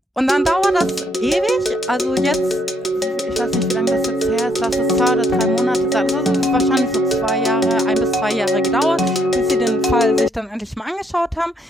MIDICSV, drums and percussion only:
0, 0, Header, 1, 2, 480
1, 0, Start_track
1, 0, Key_signature, 3, "minor"
1, 0, Tempo, 340909
1, 413, Time_signature, 4, 2, 24, 8
1, 14478, End_track
2, 0, Start_track
2, 0, Title_t, "Drums"
2, 414, Note_on_c, 9, 42, 90
2, 554, Note_off_c, 9, 42, 0
2, 654, Note_on_c, 9, 42, 66
2, 794, Note_off_c, 9, 42, 0
2, 893, Note_on_c, 9, 42, 89
2, 1034, Note_off_c, 9, 42, 0
2, 1133, Note_on_c, 9, 42, 65
2, 1253, Note_off_c, 9, 42, 0
2, 1253, Note_on_c, 9, 42, 37
2, 1373, Note_off_c, 9, 42, 0
2, 1373, Note_on_c, 9, 42, 94
2, 1514, Note_off_c, 9, 42, 0
2, 1613, Note_on_c, 9, 42, 64
2, 1754, Note_off_c, 9, 42, 0
2, 1853, Note_on_c, 9, 42, 95
2, 1994, Note_off_c, 9, 42, 0
2, 2093, Note_on_c, 9, 42, 67
2, 2233, Note_off_c, 9, 42, 0
2, 2333, Note_on_c, 9, 42, 85
2, 2474, Note_off_c, 9, 42, 0
2, 2573, Note_on_c, 9, 42, 62
2, 2713, Note_off_c, 9, 42, 0
2, 2812, Note_on_c, 9, 42, 86
2, 2953, Note_off_c, 9, 42, 0
2, 3052, Note_on_c, 9, 42, 66
2, 3172, Note_off_c, 9, 42, 0
2, 3172, Note_on_c, 9, 42, 34
2, 3292, Note_off_c, 9, 42, 0
2, 3292, Note_on_c, 9, 42, 94
2, 3433, Note_off_c, 9, 42, 0
2, 3533, Note_on_c, 9, 42, 63
2, 3673, Note_off_c, 9, 42, 0
2, 3772, Note_on_c, 9, 42, 94
2, 3913, Note_off_c, 9, 42, 0
2, 4012, Note_on_c, 9, 42, 62
2, 4153, Note_off_c, 9, 42, 0
2, 4252, Note_on_c, 9, 42, 83
2, 4393, Note_off_c, 9, 42, 0
2, 4493, Note_on_c, 9, 42, 62
2, 4634, Note_off_c, 9, 42, 0
2, 4732, Note_on_c, 9, 42, 85
2, 4873, Note_off_c, 9, 42, 0
2, 4972, Note_on_c, 9, 42, 63
2, 5093, Note_off_c, 9, 42, 0
2, 5093, Note_on_c, 9, 42, 33
2, 5213, Note_off_c, 9, 42, 0
2, 5213, Note_on_c, 9, 42, 84
2, 5354, Note_off_c, 9, 42, 0
2, 5453, Note_on_c, 9, 42, 61
2, 5594, Note_off_c, 9, 42, 0
2, 5692, Note_on_c, 9, 42, 85
2, 5833, Note_off_c, 9, 42, 0
2, 5933, Note_on_c, 9, 42, 59
2, 6074, Note_off_c, 9, 42, 0
2, 6173, Note_on_c, 9, 42, 81
2, 6314, Note_off_c, 9, 42, 0
2, 6413, Note_on_c, 9, 42, 60
2, 6533, Note_off_c, 9, 42, 0
2, 6533, Note_on_c, 9, 42, 34
2, 6653, Note_off_c, 9, 42, 0
2, 6653, Note_on_c, 9, 42, 87
2, 6794, Note_off_c, 9, 42, 0
2, 6893, Note_on_c, 9, 42, 59
2, 7013, Note_off_c, 9, 42, 0
2, 7013, Note_on_c, 9, 42, 34
2, 7133, Note_off_c, 9, 42, 0
2, 7133, Note_on_c, 9, 42, 86
2, 7274, Note_off_c, 9, 42, 0
2, 7373, Note_on_c, 9, 42, 60
2, 7514, Note_off_c, 9, 42, 0
2, 7613, Note_on_c, 9, 42, 88
2, 7754, Note_off_c, 9, 42, 0
2, 7853, Note_on_c, 9, 42, 59
2, 7994, Note_off_c, 9, 42, 0
2, 8092, Note_on_c, 9, 42, 82
2, 8233, Note_off_c, 9, 42, 0
2, 8333, Note_on_c, 9, 42, 59
2, 8473, Note_off_c, 9, 42, 0
2, 8573, Note_on_c, 9, 42, 84
2, 8714, Note_off_c, 9, 42, 0
2, 8813, Note_on_c, 9, 42, 61
2, 8933, Note_off_c, 9, 42, 0
2, 8933, Note_on_c, 9, 42, 34
2, 9053, Note_off_c, 9, 42, 0
2, 9053, Note_on_c, 9, 42, 90
2, 9194, Note_off_c, 9, 42, 0
2, 9293, Note_on_c, 9, 42, 59
2, 9434, Note_off_c, 9, 42, 0
2, 9533, Note_on_c, 9, 42, 86
2, 9674, Note_off_c, 9, 42, 0
2, 9773, Note_on_c, 9, 42, 60
2, 9914, Note_off_c, 9, 42, 0
2, 10013, Note_on_c, 9, 42, 86
2, 10154, Note_off_c, 9, 42, 0
2, 10253, Note_on_c, 9, 42, 60
2, 10394, Note_off_c, 9, 42, 0
2, 10493, Note_on_c, 9, 42, 91
2, 10634, Note_off_c, 9, 42, 0
2, 10734, Note_on_c, 9, 42, 60
2, 10854, Note_off_c, 9, 42, 0
2, 10854, Note_on_c, 9, 42, 37
2, 10973, Note_off_c, 9, 42, 0
2, 10973, Note_on_c, 9, 42, 86
2, 11114, Note_off_c, 9, 42, 0
2, 11213, Note_on_c, 9, 42, 62
2, 11354, Note_off_c, 9, 42, 0
2, 11453, Note_on_c, 9, 42, 93
2, 11594, Note_off_c, 9, 42, 0
2, 11693, Note_on_c, 9, 42, 64
2, 11834, Note_off_c, 9, 42, 0
2, 11933, Note_on_c, 9, 42, 87
2, 12074, Note_off_c, 9, 42, 0
2, 12173, Note_on_c, 9, 42, 66
2, 12314, Note_off_c, 9, 42, 0
2, 12413, Note_on_c, 9, 42, 92
2, 12554, Note_off_c, 9, 42, 0
2, 12653, Note_on_c, 9, 42, 65
2, 12773, Note_off_c, 9, 42, 0
2, 12773, Note_on_c, 9, 42, 36
2, 12893, Note_off_c, 9, 42, 0
2, 12893, Note_on_c, 9, 42, 91
2, 13034, Note_off_c, 9, 42, 0
2, 13133, Note_on_c, 9, 42, 64
2, 13274, Note_off_c, 9, 42, 0
2, 13372, Note_on_c, 9, 42, 94
2, 13513, Note_off_c, 9, 42, 0
2, 13613, Note_on_c, 9, 42, 65
2, 13754, Note_off_c, 9, 42, 0
2, 13853, Note_on_c, 9, 42, 93
2, 13994, Note_off_c, 9, 42, 0
2, 14093, Note_on_c, 9, 42, 67
2, 14234, Note_off_c, 9, 42, 0
2, 14333, Note_on_c, 9, 42, 92
2, 14474, Note_off_c, 9, 42, 0
2, 14478, End_track
0, 0, End_of_file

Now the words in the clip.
Und dann dauert das ewig. Also jetzt, ich weiß nicht, wie lange das jetzt her ist, lass es zwei oder drei Monate sein. Das hat also wahrscheinlich so zwei Jahre, ein bis zwei Jahre gedauert, bis sie den Fall sich dann endlich mal angeschaut haben.